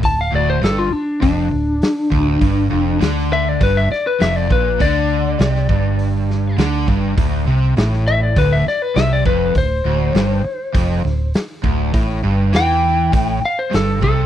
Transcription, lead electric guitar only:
\new Staff \with { instrumentName = "Lead electric guitar" } { \time 4/4 \key g \major \tempo 4 = 101 a''16 f''16 d''16 c''16 a'16 f'16 d'8 d'2~ | d'4 r8 e''16 d''16 b'16 e''16 d''16 b'16 e''16 d''16 b'8 | d''2. r4 | r4. e''16 d''16 b'16 e''16 d''16 b'16 e''16 d''16 b'8 |
c''2. r4 | r4 g''4. f''16 c''16 a'8 a'8 | }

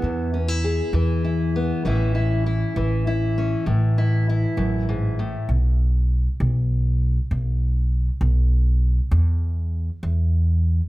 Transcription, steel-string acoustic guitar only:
\new Staff \with { instrumentName = "Steel-string acoustic guitar" } { \time 6/8 \key a \major \tempo 4. = 66 << { r8 cis'16 e'16 gis'4 e'8 b8 | <e cis' e'>8 e'8 e'4 e'8 cis'8 | r8 e'8 e'2 | r2. |
r2. | r2. | } \\ { <e, e>4. e4. | a,4. e4. | a,4. fis,8 gis,8 a,8 | r2. |
r2. | r2. | } >> }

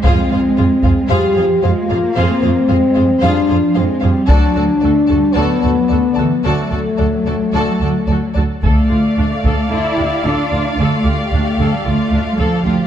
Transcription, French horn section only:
\new Staff \with { instrumentName = "French horn section" } { \time 4/4 \key d \mixolydian \tempo 4 = 112 c'2 g'4 f'4 | c'2 d'4 c'4 | d'2 b2 | a2.~ a8 r8 |
\key d \minor r1 | r1 | }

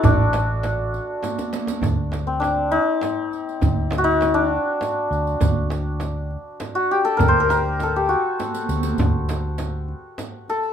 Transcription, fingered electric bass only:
\new Staff \with { instrumentName = "Fingered electric bass" } { \clef bass \time 3/4 \tempo 4 = 101 a,,2 r4 | d,2 r4 | d,2 r8 d,8 | d,2 r4 |
d,2 r8 d,8 | d,2 r4 | }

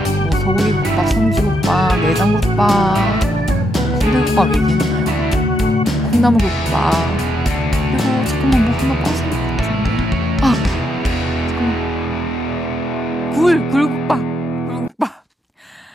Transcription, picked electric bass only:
\new Staff \with { instrumentName = "Picked electric bass" } { \clef bass \time 4/4 \key e \mixolydian \tempo 4 = 113 g,,8 g,,8 g,,8 g,,8 g,,8 d,8 g,,8 a,,8 | a,,8 a,,8 a,,8 a,,8 a,,8 fis,8 cis,8 d,8 | d,8 d,8 d,8 d,8 d,8 a,8 d,8 fis,8 | e,,8 d,8 e,,8 e,,8 d,8 d,8 a,8 d,8 |
e,,8 d,8 e,,8 b,,8 a,,8 a,,8 e,8 d,8 | e,,16 r8 e,,2.~ e,,16~ | e,,1 | }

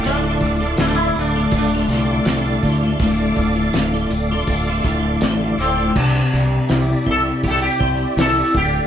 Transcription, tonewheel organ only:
\new Staff \with { instrumentName = "Tonewheel organ" } { \time 4/4 \key c \mixolydian \tempo 4 = 81 << { <a' f'' d'''>1~ | <a' f'' d'''>1 | <g' e''>2.~ <g' e''>8 <a' f''>8 | } \\ { d''1~ | d''1 | d''1 | } >> }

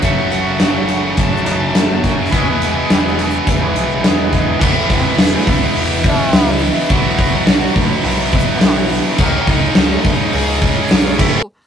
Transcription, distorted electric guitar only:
\new Staff \with { instrumentName = "Distorted electric guitar" } { \clef bass \time 4/4 \key e \major \tempo 4 = 105 <fis, cis fis a cis'>1 | <e gis b e'>1 | <e gis b e'>1 | <b, e fis b e'>1 |
<cis gis cis' dis'>2.~ <cis gis cis' dis'>8 <a, e a cis' e'>8 | }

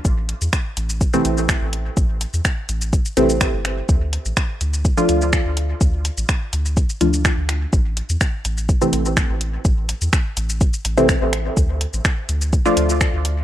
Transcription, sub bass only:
\new Staff \with { instrumentName = "Sub bass" } { \clef bass \time 4/4 \key d \minor \tempo 4 = 125 a,,8 r16 e,16 r8 a,,8 r8 a,,8 r16 a,,8 r16 | a,,8 r16 e,16 r8 a,,8 r8 a,,8 r16 g,,8 r16 | d,8 r16 a,,16 r8 d,8 r8 d,8 r16 d,8 r16 | d,8 r16 a,,16 r8 d,8 r8 d,8 r16 d,8 r16 |
a,,8 r16 e,16 r8 a,,8 r8 a,,8 r16 a,,8 r16 | a,,8 r16 e,16 r8 a,,8 r8 a,,8 r16 a,,8 r16 | d,8 r16 a,,16 r8 d,8 r8 d,8 r16 d,8 r16 | }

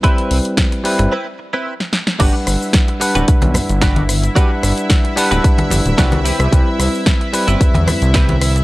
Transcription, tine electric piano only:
\new Staff \with { instrumentName = "Tine electric piano" } { \time 4/4 \key g \major \tempo 4 = 111 <g c' e' b'>4. <g c' e' b'>8 r2 | <g d' b' fis''>4. <g d' b' fis''>2~ <g d' b' fis''>8 | <g d' b' fis''>4. <g d' b' fis''>2 r8 | <g c' e' b'>4. <g c' e' b'>2~ <g c' e' b'>8 | }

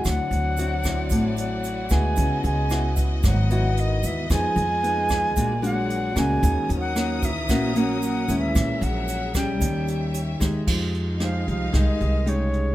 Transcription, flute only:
\new Staff \with { instrumentName = "Flute" } { \time 4/4 \key dis \phrygian \tempo 4 = 113 fis''2~ fis''8 fis''4 gis''8~ | gis''8 gis''4 r8 fis''8 fis''8 dis''8 e''8 | aes''2~ aes''8 fis''4 gis''8~ | \tuplet 3/2 { gis''8. r16 fis''8~ } fis''8 e''4 fis''8 \tuplet 3/2 { fis''4 e''8~ } |
e''8 fis''4 g''2 r8 | \key f \minor r4 f''8 f''8 ees''4 des''4 | }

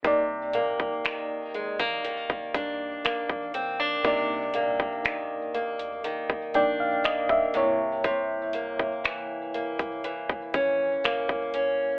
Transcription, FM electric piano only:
\new Staff \with { instrumentName = "FM electric piano" } { \time 4/4 \key c \minor \tempo 4 = 60 << { r1 | r2 r8 g''16 f''16 ees''16 e''8. | r1 | } \\ { <c bes ees' d''>1 | <c bes ees' d''>2~ <c bes ees' d''>8 <c bes ees' d''>4 <c bes e' des''>8~ | <c bes e' des''>2.~ <c bes e' des''>8 r8 | } >> }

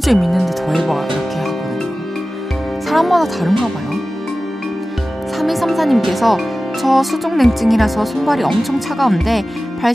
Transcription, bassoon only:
\new Staff \with { instrumentName = "Bassoon" } { \clef bass \time 7/8 \key c \minor \tempo 4 = 85 c2.~ c8 | c8 d8 f,8 r2 | c2.~ c8 | c8 c8 d8 r2 | }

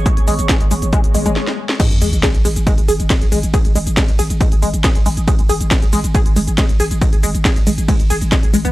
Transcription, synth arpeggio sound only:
\new Staff \with { instrumentName = "Synth arpeggio sound" } { \clef bass \time 4/4 \key gis \minor \tempo 4 = 138 gis16 r16 gis16 r16 gis'16 r16 gis16 r16 gis16 r16 gis16 gis16 r4 | gis16 r16 gis16 r16 gis'16 r16 gis16 r16 gis16 r16 gis'16 r16 gis16 r16 gis16 r16 | gis'16 r16 gis16 r16 gis16 r16 gis'16 r16 gis16 r16 gis16 r16 gis'16 r16 gis16 r16 | gis16 r16 gis'16 r16 gis16 r16 gis16 r16 gis'16 r16 gis16 r16 gis16 r16 gis'16 r16 |
gis16 r16 gis16 r16 gis'16 r16 gis16 r16 gis16 r16 gis'16 r16 gis16 r16 gis16 b16 | }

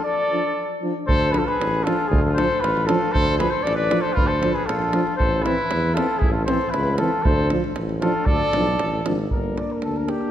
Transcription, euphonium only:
\new Staff \with { instrumentName = "Euphonium" } { \clef bass \time 2/4 \tempo 4 = 116 r8 f8 r8 f8 | r8 f8 r8 f8 | r8 f8 r8 f8 | r8 f8 r8 f8 |
r8 f8 r8 f8 | r8 e8 r8 e8 | r8 e8 r8 e8 | r8 f8 r8 f8 |
r8 f8 r8 f8 | bes2 | }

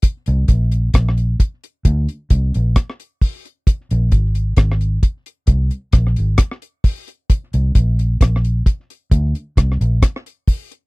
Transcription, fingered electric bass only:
\new Staff \with { instrumentName = "Fingered electric bass" } { \clef bass \time 4/4 \key bes \mixolydian \tempo 4 = 66 r16 c,16 bes,,8 bes,,8 r8 d,16 r16 c,16 bes,,16 r4 | r16 bes,,16 aes,,8 aes,,8 r8 c,16 r16 bes,,16 aes,,16 r4 | r16 c,16 bes,,8 bes,,8 r8 d,16 r16 c,16 bes,,16 r4 | }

